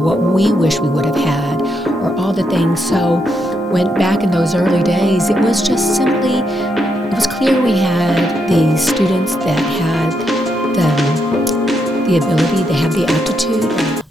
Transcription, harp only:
Already playing: D#4 F4 F5
0.11 F4
0.46 D#4
0.63 F4
0.98 F5
1.51 F4
1.86 D#4
2.04 F4
2.39 D#4
2.57 G#4
2.92 F4
3.27 C5
3.44 F4
3.79 F5
4.32 F4
4.67 C5
4.84 F4
5.19 F5
5.72 F4
6.07 C5
6.25 F4
6.60 F5
7.12 F4
7.47 C5
7.65 F4
8.00 F5
8.35 F4
8.53 F4
8.88 C5
9.05 F4
9.41 F5
9.93 F4
10.28 C5
10.46 F4
10.81 F5
11.34 F4
11.69 C5
11.86 F4
12.21 F5
12.74 F4
13.09 C5
13.26 F4
13.62 D#4
13.79 G#4

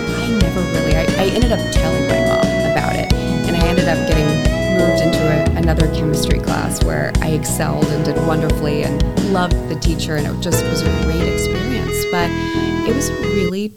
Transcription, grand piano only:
Already playing: G#3 E4 D#5 E5
0.41 B2 A#3 C#4 F#4 C#5
2.09 A#3 C#4 F#4 C#5
3.10 B2 G#3 B3 E4 B4
4.79 G#3 B3 E4 C5
4.86 C#5
5.80 B2 G#3 B3 E4 B4
7.81 G#3 B3 E4 B4
8.15 G#3 B3 E4 B4
8.49 B2 G#3 B3 E4 B4
10.51 G#3 B3 E4 B4
10.85 G#3 B3 E4 G#4
11.19 E3 G#3 D#4 E4 B4
12.54 G#3 D#4 E4 F#4
12.87 G#3 D#4 E4 B4

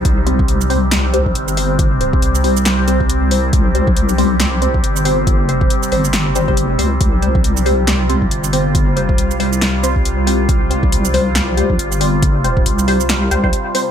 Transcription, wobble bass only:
0.05 C2
1.35 G1
2.22 C2
3.53 C2
4.83 G1
5.43 F#1
5.92 G1
6.52 F#1
6.79 C#2
7.01 C2
8.31 G1
8.91 F#1
9.18 C2
10.49 C2
11.79 G1
12.66 C2
13.31 C2

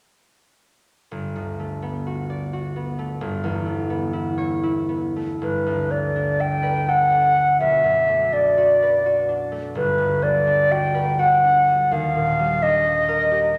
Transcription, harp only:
1.11 G1
1.36 D2
1.60 A3
1.82 B3
2.06 F#4
2.30 D5
2.53 F#4
2.76 B3
2.99 A3
3.21 G1
3.44 E2
3.66 A3
3.90 B3
4.13 E4
4.38 C#5
4.63 E4
4.89 B3
5.16 A3
5.41 G1
5.66 D2
5.91 A3
6.16 D4
6.40 A4
6.63 B4
6.88 A4
7.12 D4
7.36 A3
7.60 B1
7.84 F#2
8.08 A3
8.32 D4
8.58 F#4
8.82 B4
9.06 F#4
9.29 D4
9.52 A3
9.75 G1
9.98 D2
10.22 G3
10.47 D4
10.71 F#4
10.94 B4
11.19 F#4
11.44 D4
11.68 G3
11.91 D#2
12.15 A#2
12.39 G3
12.63 D4
12.86 G4
13.08 A#4
13.31 G4
13.54 D4

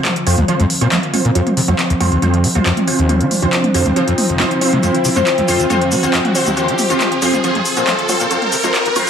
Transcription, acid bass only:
0.27 F2
0.38 D#2
0.48 F3
0.60 F2
0.81 A#2
0.92 F3
1.25 A#2
1.35 F2
1.57 C3
1.68 F2
1.90 D#2
2.00 F2
2.12 D#2
2.22 F2
2.44 D#3
2.55 D#2
2.66 F2
2.99 D#2
3.20 F3
3.42 D#2
3.75 F2
3.86 D#2
3.96 F3
4.08 F2
4.29 F1
4.40 D#2
4.73 C3
4.83 F2
5.05 C3
5.16 F2
5.38 D#2
5.48 F2
5.60 D#2
5.70 F2
5.92 D#3
6.03 D#2
6.14 F2
6.47 D#2
6.68 F3
6.90 D#2
7.22 F2
7.34 D#2
7.44 F3
7.55 F2
7.77 A#2
7.87 F3
8.20 A#2
8.31 F2
8.53 C3
8.64 F2
8.86 D#2
8.96 F2

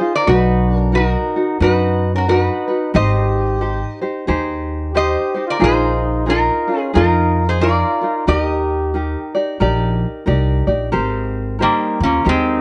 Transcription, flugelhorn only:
Already playing: G#4
0.15 F4
0.26 D#4
0.71 D4
0.94 D#4
1.61 D#4
2.14 C#4
2.28 D#4
2.95 G4
4.94 G4
5.47 F4
5.60 D#4
6.27 D#4
6.74 C#4
6.94 D#4
7.47 D#4
7.61 F4
8.26 F#4
8.37 G4
11.60 D#4
12.01 F4
12.25 D#4

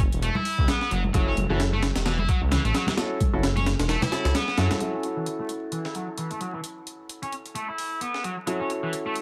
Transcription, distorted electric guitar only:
0.23 A3
0.36 E4
0.69 B3
0.91 F#3
1.14 F#3
1.27 C#4
1.50 E3
1.73 A3
2.06 E3
2.19 E4
2.29 F#3
2.52 E3
2.65 A3
2.75 F#3
2.88 E3
3.56 C#4
3.89 A3
4.02 E4
4.35 B3
4.58 F#3
4.81 F#3
4.94 C#4
5.17 E3
5.39 A3
5.72 E3
5.85 E4
5.95 F#3
6.18 E3
6.31 A3
6.41 F#3
6.54 E3
7.23 C#4
7.55 A3
7.68 E4
8.01 B3
8.24 F#3
8.47 F#3
8.60 C#4
8.83 E3
9.06 A3

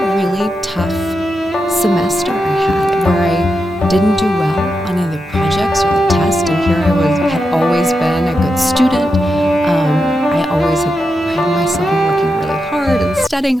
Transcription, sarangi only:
Already playing: G4
0.77 E4
1.52 F4
2.27 G4
3.04 F4
3.81 G4
5.34 G4
6.09 F4
6.46 E4
6.84 D4
7.22 B3
8.35 C4
8.93 D4
9.11 D4
9.85 C4
10.23 D4
10.59 F4
10.97 E4
11.36 F4
11.74 G4
12.86 D5
13.17 C5
13.23 B4

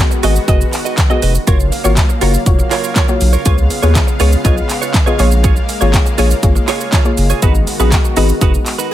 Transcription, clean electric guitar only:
0.11 muted clean electric guitar stroke
0.23 F#4 B4 D#5
0.36 muted clean electric guitar stroke
0.48 F#4 B4 D#5
0.60 muted clean electric guitar stroke
0.73 muted clean electric guitar stroke
0.85 F#4 B4 D#5
0.98 muted clean electric guitar stroke
1.10 F#4 B4 D#5
1.22 F#4 B4 D#5
1.35 muted clean electric guitar stroke
1.47 F4 A#4 C#5
1.60 muted clean electric guitar stroke
1.72 muted clean electric guitar stroke
1.84 F4 A#4 C#5
1.97 muted clean electric guitar stroke
2.09 muted clean electric guitar stroke
2.21 F4 A#4 C#5
2.34 muted clean electric guitar stroke
2.46 muted clean electric guitar stroke
2.59 muted clean electric guitar stroke
2.71 F4 A#4 C#5
2.83 F4 A#4 C#5
2.96 F4 A#4 C#5
3.08 muted clean electric guitar stroke
3.21 muted clean electric guitar stroke
3.33 F4 A#4 C#5
3.45 F4 B4 C#5
3.58 muted clean electric guitar stroke
3.70 muted clean electric guitar stroke
3.82 F4 B4 C#5
3.95 muted clean electric guitar stroke
4.07 muted clean electric guitar stroke
4.20 F4 B4 C#5
4.32 muted clean electric guitar stroke
4.44 F4 B4 C#5
4.57 muted clean electric guitar stroke
4.69 muted clean electric guitar stroke
4.81 F4 B4 C#5
4.94 muted clean electric guitar stroke
5.06 F4 B4 C#5
5.18 F4 G#4 C#5
5.31 muted clean electric guitar stroke
5.43 F4 G#4 C#5
5.56 muted clean electric guitar stroke
5.68 muted clean electric guitar stroke
5.81 F4 G#4 C#5
5.93 muted clean electric guitar stroke
6.06 muted clean electric guitar stroke
6.18 F4 G#4 C#5
6.31 muted clean electric guitar stroke
6.43 muted clean electric guitar stroke
6.55 muted clean electric guitar stroke
6.68 F4 G#4 C#5
6.80 F4 G#4 C#5
6.93 F4 G#4 C#5
7.05 muted clean electric guitar stroke
7.17 muted clean electric guitar stroke
7.30 F4 G#4 C#5
7.42 D#4 F#4 B4
7.55 muted clean electric guitar stroke
7.67 muted clean electric guitar stroke
7.80 D#4 F#4 B4
7.92 muted clean electric guitar stroke
8.04 muted clean electric guitar stroke
8.17 D#4 F#4 B4
8.29 muted clean electric guitar stroke
8.41 D#4 F#4 B4
8.54 muted clean electric guitar stroke
8.66 muted clean electric guitar stroke
8.78 D#4 F#4 B4

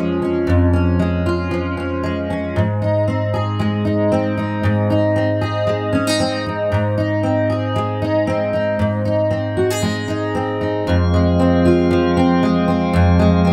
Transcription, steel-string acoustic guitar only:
Already playing: F2 F3 G#3 C#4 F4
0.22 C#4
0.47 F2
0.73 C#4
0.99 G#3
1.26 F4
1.51 F3
1.77 C#4
2.03 G#3
2.30 C#4
2.56 G#2
2.82 D#4
3.08 C4
3.34 G#4
3.59 G#3
3.85 D#4
4.12 C4
4.37 D#4
4.63 G#2
4.90 D#4
5.16 C4
5.41 G#4
5.67 G#3
5.93 C#4
6.07 D#4
6.20 C4
6.46 D#4
6.72 G#2
6.98 D#4
7.23 C4
7.50 G#4
7.76 G#3
8.02 D#4
8.27 C4
8.53 D#4
8.79 G#2
9.05 D#4
9.31 C4
9.57 F#4
9.70 G#4
9.82 G#3
10.08 D#4
10.35 C4
10.61 D#4
10.87 F2
11.14 G#3
11.39 C4
11.65 F4
11.91 F3
12.17 C4
12.43 G#3
12.68 C4
12.93 F2
13.19 G#3
13.45 C4

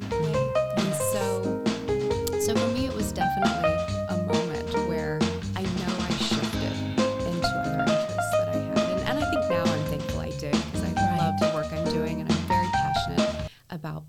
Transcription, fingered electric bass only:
0.11 A#1
0.33 C2
0.55 C2
1.00 G#1
1.11 A1
1.21 G#1
1.67 A#1
1.88 C2
2.11 F1
2.43 G1
2.54 G#1
2.77 E2
2.99 D#2
3.21 C#2
3.43 D#2
3.65 F2
3.88 G2
4.09 G2
4.54 D#2
4.65 E2
4.76 D#2
5.21 F2
5.42 G2
5.64 C2
5.76 C#2
5.98 D#2
6.08 C#2
6.30 A1
6.52 G#1
6.75 G1
6.96 G#1
7.19 A#1
7.42 C2
7.64 C2
8.08 G#1
8.20 A1
8.31 G#1
8.75 A#1
8.97 C2
9.20 F1
9.53 G1
9.64 G#1
9.86 A#1
10.09 D#2
10.30 C#2
10.52 D#2
10.74 F2
10.97 G2
11.19 G2
11.62 D#2
11.73 E2
11.84 D#2
12.28 F2
12.51 G2
12.73 C2
13.06 C#2
13.17 muted fingered electric bass stroke
13.27 D#2
13.39 D#3

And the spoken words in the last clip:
that way. And yes. so so for me it was definitely a moment where I know I shifted into other interests that I had. And and I think now I'm thankful I did because I Right. love the work I'm doing and I'm very passionate about